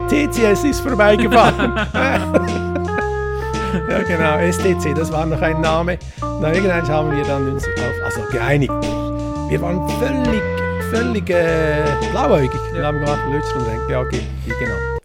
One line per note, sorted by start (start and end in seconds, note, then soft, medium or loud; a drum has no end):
0.00 0.68 A1 medium
0.00 1.76 F4 medium
0.35 snare medium
0.35 closed hi-hat soft
0.72 0.87 F#1 medium
0.72 kick medium
0.88 1.90 C2 medium
0.88 open hi-hat soft
1.41 snare medium
1.41 closed hi-hat soft
1.78 open hi-hat soft
1.94 2.96 F2 medium
1.94 open hi-hat soft
1.98 2.34 D#4 medium
2.34 2.87 F4 loud
2.47 snare medium
2.47 closed hi-hat soft
2.85 3.40 G#4 medium
2.85 open hi-hat soft
3.00 3.86 C2 medium
3.00 open hi-hat soft
3.42 4.10 A4 medium
3.53 snare medium
3.53 closed hi-hat medium
3.89 3.97 C2 soft
3.89 open hi-hat soft
4.06 5.08 F2 medium
4.06 open hi-hat soft
4.12 4.63 A4 loud
4.58 snare medium
4.58 closed hi-hat medium
4.63 4.98 F4 medium
4.95 open hi-hat soft
5.01 5.64 D#4 medium
5.11 5.97 C2 medium
5.11 open hi-hat soft
5.64 snare medium
5.64 closed hi-hat medium
6.01 6.10 C2 soft
6.01 open hi-hat soft
6.17 7.20 A#1 medium
6.17 open hi-hat soft
6.22 6.58 D4 medium
6.54 snare medium
6.54 ride medium
6.59 7.11 F4 medium
7.11 7.59 G#4 medium
7.23 8.09 F1 medium
7.23 snare soft
7.23 open hi-hat soft
7.60 8.16 A#4 medium
7.60 kick soft
7.76 snare medium
7.76 closed hi-hat medium
8.13 8.21 F1 soft
8.13 8.31 G#4 medium
8.13 open hi-hat soft
8.29 9.32 A#1 medium
8.29 8.48 F4 medium
8.29 open hi-hat soft
8.69 10.32 D4 medium
8.82 snare medium
8.82 closed hi-hat medium
9.19 open hi-hat soft
9.35 10.38 D2 medium
9.35 open hi-hat soft
9.88 snare medium
9.88 closed hi-hat medium
10.25 10.81 B4 loud
10.25 kick medium
10.25 ride medium
10.42 11.28 F2 medium
10.80 10.96 A4 medium
10.94 11.13 F4 medium
10.94 snare medium
10.94 closed hi-hat medium
11.31 11.40 F2 soft
11.31 14.10 A4 medium
11.31 open hi-hat soft
11.47 12.50 C2 medium
11.47 open hi-hat soft
11.85 snare soft
12.01 snare medium
12.01 closed hi-hat medium
12.37 open hi-hat soft
12.53 13.55 A1 medium
12.53 open hi-hat soft
13.06 snare medium
13.06 closed hi-hat medium
13.43 open hi-hat soft
13.59 14.62 C2 medium
13.59 open hi-hat soft
14.12 snare medium
14.12 closed hi-hat medium
14.49 14.67 B4 medium
14.49 open hi-hat soft
14.65 14.98 C2 medium
14.65 14.98 A#4 medium
14.65 open hi-hat soft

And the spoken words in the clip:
TCS ist vorbeigefahren. ja, genau, STC, das war noch ein Name. Und dann irgendwann haben wir dann uns auf, also geeinigt. Pff, wir waren völlig, völlig äh, blauäugig Ja. und haben gemacht, Lötscher und Renke AG, die genannt.